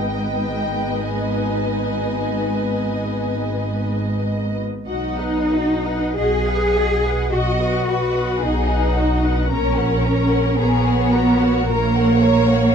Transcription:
Already playing: G#1 G#2 B3 D#4 B4 D#5 G5
1.10 G#5
4.86 B1 D#4 F#4 D#5 F#5
5.18 B4 D#5 F#5
5.51 F#4 D#5 F#5
5.84 B4 D#5 F#5
6.16 B1 F#4 G#4 D#5 F#5
6.47 B4 D#5 F#5
6.74 F#4 D#5 F#5
7.03 B4 D#5 F#5
7.30 B1 F#4 D#5 F#5
7.59 B4 D#5 F#5
7.87 F#4 B4 D#5 F#5
8.13 B4 D#5 F#5
8.40 B1 D#4 F#4 G#4 D#5 F#5
8.67 B4 D#5 F#5
8.94 F#4 D#5 F#5
9.22 B4 D#5 F#5
9.49 A#1 C#4 A#4 C#5 A#5
9.76 A#4 C#5 F#5
10.03 A#4 C#5 A#5
10.30 A#4 C#5 F#5
10.57 A#1 B3 G#4 A#4 C#5 A#5
10.84 A#4 C#5 F#5
11.11 F#4 A#4 C#5 A#5
11.39 A#4 C#5 F#5
11.67 A#1 A#3 A#4 C#5 A#5
11.95 A#4 C#5 F#5
12.19 A#4 C#5 A#5
12.48 A#4 C#5 F#5

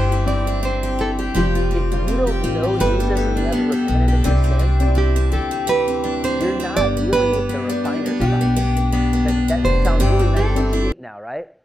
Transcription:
Already playing: G1 G2 E3 C4 D4 E4 G4 C5
0.11 C4 E4
0.26 C4 E4 G4 D5
0.47 D4 E4
0.63 C4 C5
0.83 G4
0.99 C4 E4 A4
1.19 D4 G4
1.35 F1 F3 G3 F4 G4 C5
1.55 C4 F4
1.71 C4 G4
1.91 G3 F4 C5
2.07 C4
2.26 G4
2.43 A1 C4 F4
2.63 F4 G4
2.79 G1 G2 G3 A3 G4 A4 B4
2.99 B3 D4
3.15 A3 B3 G4 A4 B4
3.36 D4
3.52 B3
3.72 G4 A4
3.88 B1 B3 D4
4.08 D4 G4
4.24 C2 C3 E3 C4 E4 G4 D5
4.44 C4
4.59 D4
4.80 C4 D4 D5
4.88 E4
4.95 D4 E4 G4
5.16 C4
5.32 D2 D4 G4 A4
5.51 C4
5.67 E3 E4 G4 B4
5.88 C4
6.04 D4
6.24 C4 C5
6.41 D4 E4
6.60 C4
6.75 G1 G2 B3 G4 D5
6.97 B3
7.13 G2 B3 G4 B4
7.33 B3
7.49 B3 D4
7.67 B3 G4 D5
7.84 D4
8.06 B3
8.20 B1 D4 G4
8.41 B3
8.56 B3 D4 G4
8.77 B3
8.92 B3 D4
9.13 B3
9.28 D4
9.48 B3
9.63 F1 B3 D4 G4 C5 D5
9.85 B3
9.99 G1 G2 E3 C4 E4 G4 D5
10.19 C4
10.37 C4 D4 A4
10.55 C4 E4 A4
10.72 D4 E4

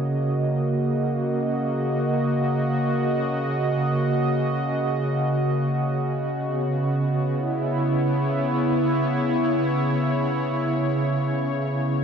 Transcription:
Already playing: C#3 A#3 F#4 C#5 D#5
6.47 B3
7.39 E4
7.57 C#5

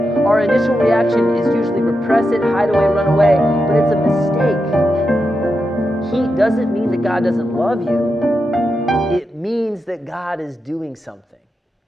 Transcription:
Already playing: A#2 A#3 F4 D5 D#5 F5
0.16 D4 D5
0.49 A#3 C5
0.80 A#2 D5
1.12 A#3 A#4
1.45 D4 A#4
1.77 A#3
2.10 D4 G4
2.42 A#3 A#4
2.73 D#2 D5
3.06 D#3
3.23 F5
3.39 A#3 D#5
3.72 D#3 D5
4.06 G3 D5
4.40 D#3 C5
4.73 F2 D5
5.08 A3 C5
5.42 F4 C5
5.78 A3
6.12 C4
6.49 A3
6.85 A#2
7.20 A#3
7.54 F4
7.87 A#3 D5
8.22 D4 D5
8.53 A#3 F5
8.88 D#2 G5

